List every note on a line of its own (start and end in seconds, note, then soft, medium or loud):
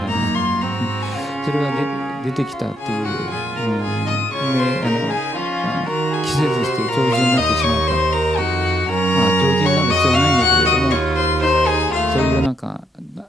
0.08 0.63 F#2 medium
0.08 0.64 A#3 medium
0.08 0.36 D#4 medium
0.08 0.36 A#5 medium
0.34 0.64 F4 medium
0.34 0.63 C6 medium
0.61 1.18 G#2 medium
0.61 1.18 C4 medium
0.61 1.16 F#4 medium
0.61 1.03 A#5 medium
1.02 1.16 G#5 medium
1.15 2.59 C#3 medium
1.15 2.59 C#4 medium
1.15 1.65 F4 soft
1.15 2.25 F5 medium
1.70 1.78 A#4 medium
1.98 2.25 G#4 soft
2.26 2.54 F#4 medium
2.53 2.79 F4 medium
2.79 3.27 C#3 medium
2.79 4.29 F4 medium
2.79 3.07 G#4 medium
2.79 3.03 G#5 medium
3.05 3.30 F#4 medium
3.05 3.30 F#5 medium
3.30 3.81 A#2 medium
3.30 3.39 G#4 medium
3.30 3.56 G#5 medium
3.56 3.81 A#4 medium
3.56 3.64 A#5 medium
3.81 4.32 G#2 medium
3.81 4.06 G#4 medium
3.81 4.09 G#5 medium
4.06 4.14 D#5 medium
4.06 4.33 D#6 medium
4.33 5.37 C#3 medium
4.33 4.86 F4 medium
4.33 4.58 C#5 medium
4.33 4.61 C#6 medium
4.58 4.84 C5 medium
4.58 4.85 C6 medium
4.84 5.37 D#4 medium
4.84 5.09 A#4 medium
4.84 5.12 A#5 medium
5.10 5.35 G#4 medium
5.10 5.37 G#5 medium
5.35 5.86 F3 medium
5.35 5.87 C#4 medium
5.35 5.88 F4 medium
5.35 5.86 F5 medium
5.86 6.37 D#3 medium
5.86 6.90 F#4 medium
5.86 6.10 A#4 medium
5.86 6.15 A#5 medium
6.11 6.36 G#4 medium
6.11 6.40 G#5 medium
6.36 6.87 C3 medium
6.36 6.62 A#4 medium
6.36 6.65 A#5 medium
6.63 6.71 C5 medium
6.63 6.90 C6 medium
6.88 7.40 A#2 medium
6.88 7.38 F4 medium
6.88 7.14 A#4 medium
6.88 7.15 A#5 medium
7.13 7.39 F5 loud
7.13 7.38 F6 loud
7.38 8.40 D#2 medium
7.38 8.86 D#4 medium
7.38 7.65 D#5 medium
7.38 7.64 D#6 loud
7.63 7.89 C#5 medium
7.63 7.89 C#6 loud
7.88 8.12 C5 medium
7.88 8.14 C6 loud
8.13 8.40 A#4 medium
8.13 8.39 A#5 loud
8.37 8.89 F2 medium
8.37 8.91 F#4 medium
8.37 8.88 F#5 medium
8.89 9.92 F#2 medium
8.89 9.42 C#4 medium
8.89 9.65 A#4 medium
8.89 9.67 A#5 loud
9.40 9.67 G#4 medium
9.65 10.93 F#4 medium
9.65 9.73 C#5 loud
9.65 9.91 C#6 loud
9.90 10.41 F2 medium
9.90 10.16 D#5 loud
9.90 10.16 D#6 medium
10.15 10.43 F5 loud
10.15 10.40 F6 loud
10.41 11.90 D#2 medium
10.41 10.67 F#5 medium
10.41 10.66 F#6 loud
10.66 10.93 D#5 medium
10.66 10.74 D#6 loud
10.90 11.44 F4 medium
10.90 11.16 C#5 medium
10.90 10.98 C#6 medium
11.16 11.25 C5 medium
11.16 11.41 C6 medium
11.41 11.92 D#4 medium
11.41 11.68 C5 loud
11.41 11.68 C6 medium
11.66 11.93 G#4 medium
11.66 11.92 G#5 loud
11.92 12.46 D#2 medium
11.92 12.40 A3 medium
11.92 12.18 F4 medium
11.92 12.19 F5 medium
12.18 12.26 D#4 medium
12.18 12.43 D#5 medium